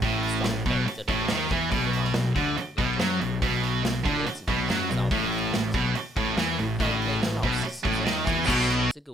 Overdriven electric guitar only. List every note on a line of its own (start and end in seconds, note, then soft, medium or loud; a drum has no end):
0.03 0.44 A2 medium
0.46 0.62 A2 medium
0.67 0.87 B2 medium
0.88 muted overdriven electric guitar stroke medium
1.09 1.30 A2 loud
1.31 1.51 D#3 loud
1.52 1.72 E3 loud
1.72 2.13 B2 loud
2.14 2.31 B2 medium
2.35 2.56 D3 medium
2.58 muted overdriven electric guitar stroke medium
2.78 2.99 B2 loud
3.00 3.20 F#3 loud
3.21 3.38 B2 medium
3.43 3.84 B2 loud
3.85 4.02 B2 medium
4.07 4.26 D3 loud
4.28 muted overdriven electric guitar stroke medium
4.49 4.69 B2 loud
4.70 4.90 F#3 medium
4.91 5.07 B2 medium
5.12 5.53 A2 loud
5.54 5.70 A2 medium
5.75 5.95 B2 medium
5.95 muted overdriven electric guitar stroke medium
6.17 6.37 A2 loud
6.37 6.58 E3 loud
6.59 6.76 A2 medium
6.80 7.21 A2 loud
7.22 7.39 A2 medium
7.43 7.63 B2 medium
7.64 muted overdriven electric guitar stroke medium
7.85 8.05 A2 loud
8.05 8.26 D#3 loud
8.27 8.47 E3 loud
8.47 8.91 B2 loud